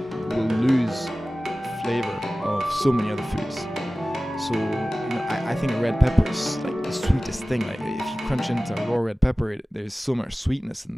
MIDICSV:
0, 0, Header, 1, 5, 480
1, 0, Start_track
1, 0, Key_signature, 2, "minor"
1, 0, Tempo, 384862
1, 1336, Time_signature, 4, 2, 24, 8
1, 11181, End_track
2, 0, Start_track
2, 0, Title_t, "Bansuri"
2, 0, Program_c, 0, 73
2, 868, Note_on_c, 0, 75, 72
2, 1351, Note_on_c, 0, 76, 86
2, 1370, Note_off_c, 0, 75, 0
2, 1586, Note_on_c, 0, 79, 103
2, 1605, Note_off_c, 0, 76, 0
2, 2305, Note_on_c, 0, 81, 95
2, 2324, Note_off_c, 0, 79, 0
2, 2783, Note_on_c, 0, 83, 83
2, 2802, Note_off_c, 0, 81, 0
2, 3020, Note_on_c, 0, 86, 99
2, 3039, Note_off_c, 0, 83, 0
2, 3737, Note_off_c, 0, 86, 0
2, 4458, Note_on_c, 0, 74, 85
2, 4700, Note_on_c, 0, 77, 78
2, 4719, Note_off_c, 0, 74, 0
2, 4932, Note_off_c, 0, 77, 0
2, 4940, Note_on_c, 0, 81, 102
2, 5188, Note_on_c, 0, 83, 93
2, 5207, Note_off_c, 0, 81, 0
2, 5420, Note_on_c, 0, 81, 105
2, 5438, Note_off_c, 0, 83, 0
2, 5657, Note_on_c, 0, 80, 93
2, 5676, Note_off_c, 0, 81, 0
2, 5895, Note_on_c, 0, 79, 104
2, 5913, Note_off_c, 0, 80, 0
2, 6141, Note_on_c, 0, 78, 89
2, 6159, Note_off_c, 0, 79, 0
2, 6374, Note_off_c, 0, 78, 0
2, 6381, Note_on_c, 0, 80, 101
2, 6440, Note_on_c, 0, 79, 110
2, 6452, Note_off_c, 0, 80, 0
2, 6623, Note_on_c, 0, 76, 88
2, 6641, Note_off_c, 0, 79, 0
2, 6861, Note_on_c, 0, 75, 87
2, 6880, Note_off_c, 0, 76, 0
2, 6909, Note_on_c, 0, 74, 94
2, 6921, Note_off_c, 0, 75, 0
2, 7105, Note_on_c, 0, 75, 81
2, 7123, Note_off_c, 0, 74, 0
2, 7339, Note_on_c, 0, 67, 72
2, 7358, Note_off_c, 0, 75, 0
2, 7586, Note_on_c, 0, 71, 73
2, 7605, Note_off_c, 0, 67, 0
2, 7823, Note_on_c, 0, 74, 91
2, 7842, Note_off_c, 0, 71, 0
2, 8900, Note_off_c, 0, 74, 0
2, 11181, End_track
3, 0, Start_track
3, 0, Title_t, "Grand piano"
3, 0, Program_c, 1, 0
3, 143, Note_on_c, 1, 54, 68
3, 146, Note_on_c, 1, 66, 73
3, 148, Note_on_c, 1, 69, 73
3, 337, Note_off_c, 1, 54, 0
3, 339, Note_off_c, 1, 66, 0
3, 340, Note_off_c, 1, 69, 0
3, 383, Note_on_c, 1, 51, 79
3, 386, Note_on_c, 1, 63, 84
3, 389, Note_on_c, 1, 75, 76
3, 577, Note_off_c, 1, 51, 0
3, 579, Note_off_c, 1, 63, 0
3, 580, Note_off_c, 1, 75, 0
3, 623, Note_on_c, 1, 54, 72
3, 624, Note_on_c, 1, 66, 70
3, 627, Note_on_c, 1, 69, 68
3, 1014, Note_off_c, 1, 54, 0
3, 1014, Note_off_c, 1, 66, 0
3, 1016, Note_off_c, 1, 69, 0
3, 1100, Note_on_c, 1, 55, 71
3, 1104, Note_on_c, 1, 67, 76
3, 1109, Note_on_c, 1, 71, 74
3, 1295, Note_off_c, 1, 55, 0
3, 1298, Note_off_c, 1, 67, 0
3, 1300, Note_off_c, 1, 71, 0
3, 1339, Note_on_c, 1, 50, 80
3, 1340, Note_on_c, 1, 62, 75
3, 1347, Note_on_c, 1, 74, 76
3, 1731, Note_off_c, 1, 50, 0
3, 1731, Note_off_c, 1, 62, 0
3, 1736, Note_off_c, 1, 74, 0
3, 1822, Note_on_c, 1, 55, 66
3, 1826, Note_on_c, 1, 67, 66
3, 1827, Note_on_c, 1, 71, 62
3, 2212, Note_off_c, 1, 55, 0
3, 2215, Note_off_c, 1, 67, 0
3, 2216, Note_off_c, 1, 71, 0
3, 2292, Note_on_c, 1, 55, 67
3, 2297, Note_on_c, 1, 67, 74
3, 2299, Note_on_c, 1, 71, 70
3, 2686, Note_off_c, 1, 55, 0
3, 2689, Note_off_c, 1, 67, 0
3, 2691, Note_off_c, 1, 71, 0
3, 2775, Note_on_c, 1, 55, 65
3, 2777, Note_on_c, 1, 67, 66
3, 2783, Note_on_c, 1, 71, 69
3, 2971, Note_off_c, 1, 55, 0
3, 2973, Note_off_c, 1, 67, 0
3, 2976, Note_off_c, 1, 71, 0
3, 3013, Note_on_c, 1, 50, 78
3, 3018, Note_on_c, 1, 62, 82
3, 3022, Note_on_c, 1, 74, 89
3, 3407, Note_off_c, 1, 50, 0
3, 3410, Note_off_c, 1, 62, 0
3, 3412, Note_off_c, 1, 74, 0
3, 3492, Note_on_c, 1, 54, 77
3, 3493, Note_on_c, 1, 66, 69
3, 3497, Note_on_c, 1, 68, 76
3, 3886, Note_off_c, 1, 54, 0
3, 3887, Note_off_c, 1, 66, 0
3, 3889, Note_off_c, 1, 68, 0
3, 3974, Note_on_c, 1, 53, 77
3, 3975, Note_on_c, 1, 65, 74
3, 3980, Note_on_c, 1, 67, 82
3, 4171, Note_off_c, 1, 53, 0
3, 4171, Note_off_c, 1, 65, 0
3, 4174, Note_off_c, 1, 67, 0
3, 4207, Note_on_c, 1, 50, 83
3, 4211, Note_on_c, 1, 62, 83
3, 4216, Note_on_c, 1, 74, 72
3, 4406, Note_off_c, 1, 50, 0
3, 4409, Note_off_c, 1, 62, 0
3, 4412, Note_off_c, 1, 74, 0
3, 4451, Note_on_c, 1, 53, 72
3, 4454, Note_on_c, 1, 65, 71
3, 4459, Note_on_c, 1, 67, 67
3, 4845, Note_off_c, 1, 53, 0
3, 4847, Note_off_c, 1, 65, 0
3, 4850, Note_off_c, 1, 67, 0
3, 4932, Note_on_c, 1, 52, 79
3, 4935, Note_on_c, 1, 64, 73
3, 4938, Note_on_c, 1, 66, 73
3, 5129, Note_off_c, 1, 52, 0
3, 5131, Note_off_c, 1, 64, 0
3, 5133, Note_off_c, 1, 66, 0
3, 5164, Note_on_c, 1, 49, 76
3, 5170, Note_on_c, 1, 61, 81
3, 5173, Note_on_c, 1, 73, 82
3, 5562, Note_off_c, 1, 49, 0
3, 5565, Note_off_c, 1, 61, 0
3, 5567, Note_off_c, 1, 73, 0
3, 5650, Note_on_c, 1, 52, 69
3, 5656, Note_on_c, 1, 64, 73
3, 5660, Note_on_c, 1, 66, 70
3, 6045, Note_off_c, 1, 52, 0
3, 6049, Note_off_c, 1, 64, 0
3, 6051, Note_off_c, 1, 66, 0
3, 6130, Note_on_c, 1, 52, 74
3, 6134, Note_on_c, 1, 64, 77
3, 6134, Note_on_c, 1, 66, 75
3, 6525, Note_off_c, 1, 52, 0
3, 6528, Note_off_c, 1, 64, 0
3, 6528, Note_off_c, 1, 66, 0
3, 6608, Note_on_c, 1, 52, 68
3, 6611, Note_on_c, 1, 64, 68
3, 6618, Note_on_c, 1, 66, 69
3, 6807, Note_off_c, 1, 52, 0
3, 6809, Note_off_c, 1, 64, 0
3, 6813, Note_off_c, 1, 66, 0
3, 6848, Note_on_c, 1, 49, 82
3, 6853, Note_on_c, 1, 61, 83
3, 6855, Note_on_c, 1, 73, 91
3, 7244, Note_off_c, 1, 49, 0
3, 7247, Note_off_c, 1, 61, 0
3, 7248, Note_off_c, 1, 73, 0
3, 7329, Note_on_c, 1, 52, 82
3, 7335, Note_on_c, 1, 64, 81
3, 7337, Note_on_c, 1, 67, 78
3, 7725, Note_off_c, 1, 52, 0
3, 7728, Note_off_c, 1, 64, 0
3, 7730, Note_off_c, 1, 67, 0
3, 7810, Note_on_c, 1, 54, 85
3, 7817, Note_on_c, 1, 66, 80
3, 7821, Note_on_c, 1, 69, 77
3, 8009, Note_off_c, 1, 54, 0
3, 8013, Note_off_c, 1, 66, 0
3, 8015, Note_off_c, 1, 69, 0
3, 8047, Note_on_c, 1, 50, 83
3, 8051, Note_on_c, 1, 62, 86
3, 8057, Note_on_c, 1, 74, 82
3, 8247, Note_off_c, 1, 50, 0
3, 8249, Note_off_c, 1, 62, 0
3, 8253, Note_off_c, 1, 74, 0
3, 8289, Note_on_c, 1, 54, 77
3, 8295, Note_on_c, 1, 66, 75
3, 8298, Note_on_c, 1, 69, 76
3, 8686, Note_off_c, 1, 54, 0
3, 8689, Note_off_c, 1, 66, 0
3, 8691, Note_off_c, 1, 69, 0
3, 8772, Note_on_c, 1, 53, 75
3, 8777, Note_on_c, 1, 65, 74
3, 8780, Note_on_c, 1, 67, 76
3, 8971, Note_off_c, 1, 53, 0
3, 8973, Note_off_c, 1, 65, 0
3, 8975, Note_off_c, 1, 67, 0
3, 9004, Note_on_c, 1, 57, 54
3, 9011, Note_on_c, 1, 58, 49
3, 9021, Note_on_c, 1, 65, 64
3, 9694, Note_off_c, 1, 57, 0
3, 9698, Note_off_c, 1, 58, 0
3, 9703, Note_off_c, 1, 65, 0
3, 9740, Note_on_c, 1, 81, 96
3, 9971, Note_off_c, 1, 81, 0
3, 9984, Note_on_c, 1, 82, 97
3, 10211, Note_on_c, 1, 57, 50
3, 10213, Note_on_c, 1, 58, 45
3, 10214, Note_off_c, 1, 82, 0
3, 10219, Note_on_c, 1, 81, 86
3, 10224, Note_on_c, 1, 65, 54
3, 10430, Note_off_c, 1, 57, 0
3, 10431, Note_off_c, 1, 58, 0
3, 10437, Note_off_c, 1, 65, 0
3, 10451, Note_off_c, 1, 81, 0
3, 10460, Note_on_c, 1, 79, 88
3, 10692, Note_off_c, 1, 79, 0
3, 10697, Note_on_c, 1, 77, 93
3, 10927, Note_on_c, 1, 51, 53
3, 10931, Note_off_c, 1, 77, 0
3, 10935, Note_on_c, 1, 58, 53
3, 10942, Note_on_c, 1, 75, 89
3, 10943, Note_on_c, 1, 50, 66
3, 11181, Note_off_c, 1, 50, 0
3, 11181, Note_off_c, 1, 51, 0
3, 11181, Note_off_c, 1, 58, 0
3, 11181, Note_off_c, 1, 75, 0
3, 11181, End_track
4, 0, Start_track
4, 0, Title_t, "Fingered electric bass"
4, 0, Program_c, 2, 33
4, 137, Note_on_c, 2, 42, 98
4, 806, Note_off_c, 2, 42, 0
4, 854, Note_on_c, 2, 40, 84
4, 1980, Note_off_c, 2, 40, 0
4, 2054, Note_on_c, 2, 35, 90
4, 2724, Note_off_c, 2, 35, 0
4, 2774, Note_on_c, 2, 32, 77
4, 3899, Note_off_c, 2, 32, 0
4, 3972, Note_on_c, 2, 31, 94
4, 4643, Note_off_c, 2, 31, 0
4, 4692, Note_on_c, 2, 30, 82
4, 5819, Note_off_c, 2, 30, 0
4, 5891, Note_on_c, 2, 37, 91
4, 6563, Note_off_c, 2, 37, 0
4, 6612, Note_on_c, 2, 37, 95
4, 7740, Note_off_c, 2, 37, 0
4, 7810, Note_on_c, 2, 38, 86
4, 8483, Note_off_c, 2, 38, 0
4, 8532, Note_on_c, 2, 31, 93
4, 9661, Note_off_c, 2, 31, 0
4, 9731, Note_on_c, 2, 38, 90
4, 10405, Note_off_c, 2, 38, 0
4, 10453, Note_on_c, 2, 36, 85
4, 11181, Note_off_c, 2, 36, 0
4, 11181, End_track
5, 0, Start_track
5, 0, Title_t, "Drums"
5, 142, Note_on_c, 9, 63, 103
5, 142, Note_on_c, 9, 64, 86
5, 143, Note_on_c, 9, 60, 34
5, 267, Note_off_c, 9, 63, 0
5, 267, Note_off_c, 9, 64, 0
5, 268, Note_off_c, 9, 60, 0
5, 381, Note_on_c, 9, 66, 86
5, 382, Note_on_c, 9, 63, 34
5, 383, Note_on_c, 9, 60, 61
5, 506, Note_off_c, 9, 66, 0
5, 507, Note_off_c, 9, 63, 0
5, 508, Note_off_c, 9, 60, 0
5, 623, Note_on_c, 9, 63, 32
5, 623, Note_on_c, 9, 66, 88
5, 626, Note_on_c, 9, 60, 34
5, 747, Note_off_c, 9, 63, 0
5, 748, Note_off_c, 9, 66, 0
5, 751, Note_off_c, 9, 60, 0
5, 858, Note_on_c, 9, 66, 74
5, 859, Note_on_c, 9, 63, 80
5, 860, Note_on_c, 9, 60, 68
5, 860, Note_on_c, 9, 61, 82
5, 982, Note_off_c, 9, 66, 0
5, 984, Note_off_c, 9, 60, 0
5, 984, Note_off_c, 9, 61, 0
5, 984, Note_off_c, 9, 63, 0
5, 1094, Note_on_c, 9, 66, 90
5, 1101, Note_on_c, 9, 60, 37
5, 1102, Note_on_c, 9, 63, 37
5, 1219, Note_off_c, 9, 66, 0
5, 1225, Note_off_c, 9, 60, 0
5, 1227, Note_off_c, 9, 63, 0
5, 1334, Note_on_c, 9, 65, 64
5, 1340, Note_on_c, 9, 60, 65
5, 1341, Note_on_c, 9, 63, 33
5, 1458, Note_off_c, 9, 65, 0
5, 1465, Note_off_c, 9, 60, 0
5, 1465, Note_off_c, 9, 63, 0
5, 1580, Note_on_c, 9, 63, 30
5, 1584, Note_on_c, 9, 60, 36
5, 1704, Note_off_c, 9, 63, 0
5, 1709, Note_off_c, 9, 60, 0
5, 1814, Note_on_c, 9, 65, 106
5, 1815, Note_on_c, 9, 63, 57
5, 1825, Note_on_c, 9, 60, 64
5, 1939, Note_off_c, 9, 65, 0
5, 1940, Note_off_c, 9, 63, 0
5, 1949, Note_off_c, 9, 60, 0
5, 2051, Note_on_c, 9, 65, 67
5, 2058, Note_on_c, 9, 63, 36
5, 2063, Note_on_c, 9, 60, 35
5, 2176, Note_off_c, 9, 65, 0
5, 2183, Note_off_c, 9, 63, 0
5, 2187, Note_off_c, 9, 60, 0
5, 2297, Note_on_c, 9, 63, 37
5, 2301, Note_on_c, 9, 60, 73
5, 2422, Note_off_c, 9, 63, 0
5, 2426, Note_off_c, 9, 60, 0
5, 2532, Note_on_c, 9, 63, 38
5, 2533, Note_on_c, 9, 65, 108
5, 2657, Note_off_c, 9, 63, 0
5, 2657, Note_off_c, 9, 65, 0
5, 2769, Note_on_c, 9, 65, 68
5, 2774, Note_on_c, 9, 63, 87
5, 2781, Note_on_c, 9, 60, 72
5, 2781, Note_on_c, 9, 61, 88
5, 2894, Note_off_c, 9, 65, 0
5, 2898, Note_off_c, 9, 63, 0
5, 2905, Note_off_c, 9, 60, 0
5, 2905, Note_off_c, 9, 61, 0
5, 3022, Note_on_c, 9, 60, 33
5, 3146, Note_off_c, 9, 60, 0
5, 3249, Note_on_c, 9, 65, 87
5, 3254, Note_on_c, 9, 63, 33
5, 3259, Note_on_c, 9, 60, 61
5, 3374, Note_off_c, 9, 65, 0
5, 3379, Note_off_c, 9, 63, 0
5, 3383, Note_off_c, 9, 60, 0
5, 3499, Note_on_c, 9, 63, 33
5, 3624, Note_off_c, 9, 63, 0
5, 3728, Note_on_c, 9, 65, 71
5, 3732, Note_on_c, 9, 63, 92
5, 3736, Note_on_c, 9, 60, 65
5, 3853, Note_off_c, 9, 65, 0
5, 3857, Note_off_c, 9, 63, 0
5, 3861, Note_off_c, 9, 60, 0
5, 3966, Note_on_c, 9, 65, 89
5, 3972, Note_on_c, 9, 63, 97
5, 3972, Note_on_c, 9, 64, 94
5, 3977, Note_on_c, 9, 60, 31
5, 4091, Note_off_c, 9, 65, 0
5, 4097, Note_off_c, 9, 63, 0
5, 4097, Note_off_c, 9, 64, 0
5, 4101, Note_off_c, 9, 60, 0
5, 4214, Note_on_c, 9, 60, 67
5, 4216, Note_on_c, 9, 63, 32
5, 4216, Note_on_c, 9, 64, 76
5, 4339, Note_off_c, 9, 60, 0
5, 4341, Note_off_c, 9, 63, 0
5, 4341, Note_off_c, 9, 64, 0
5, 4449, Note_on_c, 9, 65, 80
5, 4456, Note_on_c, 9, 60, 36
5, 4457, Note_on_c, 9, 63, 33
5, 4574, Note_off_c, 9, 65, 0
5, 4581, Note_off_c, 9, 60, 0
5, 4582, Note_off_c, 9, 63, 0
5, 4691, Note_on_c, 9, 65, 92
5, 4691, Note_on_c, 9, 66, 82
5, 4696, Note_on_c, 9, 60, 73
5, 4696, Note_on_c, 9, 61, 90
5, 4696, Note_on_c, 9, 63, 92
5, 4816, Note_off_c, 9, 65, 0
5, 4816, Note_off_c, 9, 66, 0
5, 4821, Note_off_c, 9, 60, 0
5, 4821, Note_off_c, 9, 61, 0
5, 4821, Note_off_c, 9, 63, 0
5, 4933, Note_on_c, 9, 63, 40
5, 4935, Note_on_c, 9, 60, 34
5, 5057, Note_off_c, 9, 63, 0
5, 5060, Note_off_c, 9, 60, 0
5, 5171, Note_on_c, 9, 65, 76
5, 5172, Note_on_c, 9, 63, 32
5, 5175, Note_on_c, 9, 60, 65
5, 5296, Note_off_c, 9, 63, 0
5, 5296, Note_off_c, 9, 65, 0
5, 5299, Note_off_c, 9, 60, 0
5, 5413, Note_on_c, 9, 63, 32
5, 5414, Note_on_c, 9, 60, 30
5, 5537, Note_off_c, 9, 63, 0
5, 5539, Note_off_c, 9, 60, 0
5, 5653, Note_on_c, 9, 60, 58
5, 5653, Note_on_c, 9, 63, 59
5, 5656, Note_on_c, 9, 65, 104
5, 5778, Note_off_c, 9, 60, 0
5, 5778, Note_off_c, 9, 63, 0
5, 5781, Note_off_c, 9, 65, 0
5, 5895, Note_on_c, 9, 63, 37
5, 5895, Note_on_c, 9, 65, 65
5, 5897, Note_on_c, 9, 60, 34
5, 6019, Note_off_c, 9, 65, 0
5, 6020, Note_off_c, 9, 63, 0
5, 6021, Note_off_c, 9, 60, 0
5, 6133, Note_on_c, 9, 63, 37
5, 6135, Note_on_c, 9, 60, 71
5, 6258, Note_off_c, 9, 63, 0
5, 6260, Note_off_c, 9, 60, 0
5, 6372, Note_on_c, 9, 63, 35
5, 6372, Note_on_c, 9, 65, 101
5, 6497, Note_off_c, 9, 63, 0
5, 6497, Note_off_c, 9, 65, 0
5, 6608, Note_on_c, 9, 65, 77
5, 6613, Note_on_c, 9, 63, 86
5, 6615, Note_on_c, 9, 60, 76
5, 6615, Note_on_c, 9, 61, 89
5, 6733, Note_off_c, 9, 65, 0
5, 6737, Note_off_c, 9, 63, 0
5, 6739, Note_off_c, 9, 60, 0
5, 6739, Note_off_c, 9, 61, 0
5, 6856, Note_on_c, 9, 60, 36
5, 6856, Note_on_c, 9, 63, 84
5, 6981, Note_off_c, 9, 60, 0
5, 6981, Note_off_c, 9, 63, 0
5, 7091, Note_on_c, 9, 65, 92
5, 7093, Note_on_c, 9, 63, 34
5, 7096, Note_on_c, 9, 60, 66
5, 7216, Note_off_c, 9, 65, 0
5, 7217, Note_off_c, 9, 63, 0
5, 7221, Note_off_c, 9, 60, 0
5, 7334, Note_on_c, 9, 63, 34
5, 7459, Note_off_c, 9, 63, 0
5, 7570, Note_on_c, 9, 65, 72
5, 7572, Note_on_c, 9, 63, 95
5, 7573, Note_on_c, 9, 60, 63
5, 7694, Note_off_c, 9, 65, 0
5, 7697, Note_off_c, 9, 63, 0
5, 7698, Note_off_c, 9, 60, 0
5, 7809, Note_on_c, 9, 65, 98
5, 7813, Note_on_c, 9, 63, 110
5, 7813, Note_on_c, 9, 64, 92
5, 7814, Note_on_c, 9, 60, 31
5, 7934, Note_off_c, 9, 65, 0
5, 7938, Note_off_c, 9, 63, 0
5, 7938, Note_off_c, 9, 64, 0
5, 7939, Note_off_c, 9, 60, 0
5, 8054, Note_on_c, 9, 63, 35
5, 8054, Note_on_c, 9, 64, 76
5, 8059, Note_on_c, 9, 60, 69
5, 8179, Note_off_c, 9, 63, 0
5, 8179, Note_off_c, 9, 64, 0
5, 8183, Note_off_c, 9, 60, 0
5, 8293, Note_on_c, 9, 65, 86
5, 8297, Note_on_c, 9, 60, 34
5, 8417, Note_off_c, 9, 65, 0
5, 8422, Note_off_c, 9, 60, 0
5, 8535, Note_on_c, 9, 60, 74
5, 8535, Note_on_c, 9, 61, 84
5, 8535, Note_on_c, 9, 63, 83
5, 8659, Note_off_c, 9, 63, 0
5, 8660, Note_off_c, 9, 60, 0
5, 8660, Note_off_c, 9, 61, 0
5, 8770, Note_on_c, 9, 66, 106
5, 8777, Note_on_c, 9, 60, 35
5, 8894, Note_off_c, 9, 66, 0
5, 8902, Note_off_c, 9, 60, 0
5, 9015, Note_on_c, 9, 60, 59
5, 9018, Note_on_c, 9, 63, 35
5, 9139, Note_off_c, 9, 60, 0
5, 9142, Note_off_c, 9, 63, 0
5, 9250, Note_on_c, 9, 65, 68
5, 9256, Note_on_c, 9, 63, 27
5, 9375, Note_off_c, 9, 65, 0
5, 9381, Note_off_c, 9, 63, 0
5, 9489, Note_on_c, 9, 65, 94
5, 9492, Note_on_c, 9, 63, 57
5, 9495, Note_on_c, 9, 60, 54
5, 9613, Note_off_c, 9, 65, 0
5, 9617, Note_off_c, 9, 63, 0
5, 9620, Note_off_c, 9, 60, 0
5, 9738, Note_on_c, 9, 63, 38
5, 9862, Note_off_c, 9, 63, 0
5, 9971, Note_on_c, 9, 65, 72
5, 9975, Note_on_c, 9, 60, 65
5, 9979, Note_on_c, 9, 63, 35
5, 10096, Note_off_c, 9, 65, 0
5, 10100, Note_off_c, 9, 60, 0
5, 10104, Note_off_c, 9, 63, 0
5, 10213, Note_on_c, 9, 65, 104
5, 10216, Note_on_c, 9, 63, 35
5, 10337, Note_off_c, 9, 65, 0
5, 10341, Note_off_c, 9, 63, 0
5, 10458, Note_on_c, 9, 63, 89
5, 10459, Note_on_c, 9, 60, 72
5, 10459, Note_on_c, 9, 61, 89
5, 10582, Note_off_c, 9, 63, 0
5, 10583, Note_off_c, 9, 60, 0
5, 10583, Note_off_c, 9, 61, 0
5, 10692, Note_on_c, 9, 65, 77
5, 10701, Note_on_c, 9, 63, 73
5, 10817, Note_off_c, 9, 65, 0
5, 10826, Note_off_c, 9, 63, 0
5, 10934, Note_on_c, 9, 65, 91
5, 10939, Note_on_c, 9, 60, 58
5, 10942, Note_on_c, 9, 63, 34
5, 11059, Note_off_c, 9, 65, 0
5, 11063, Note_off_c, 9, 60, 0
5, 11066, Note_off_c, 9, 63, 0
5, 11181, End_track
0, 0, End_of_file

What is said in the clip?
will lose flavor of so many other foods so you know, I, I think a red pepper is like the sweetest thing. Like if you crunch into a raw red pepper, it, there's so much sweetness in